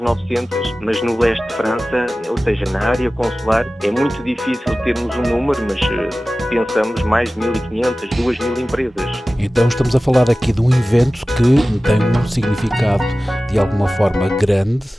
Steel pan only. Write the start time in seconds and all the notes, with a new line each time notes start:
Already playing: B4
1.24 C#5
1.39 D#5
1.52 E5
1.78 C#5
1.94 B4
2.08 G#4
3.23 B4
3.51 C#5
3.96 A#4
4.38 B4
4.66 D#5
4.80 C#5
5.09 E5
5.23 D#5
5.53 C#5
5.81 B4
5.98 D#5
6.27 C#5
6.40 B4
6.55 B4
6.62 B4
6.69 B4
6.76 B4
6.84 B4
6.92 B4
6.99 B4
12.71 F#5 A#5
12.99 F#5 A#5
13.28 C#5 F#5
13.57 C#5 E5
13.84 C#5 F#5
13.93 F#5
14.01 F#5
14.08 F#5
14.16 F#5
14.24 F#5
14.31 F#5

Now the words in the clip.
900, mas no leste de França, ou seja, na área consular, é muito difícil termos um número, mas uh, pensamos mais de 1.500, 2.000 empresas. Então estamos a falar aqui de um evento que tem um significado de alguma forma forma grande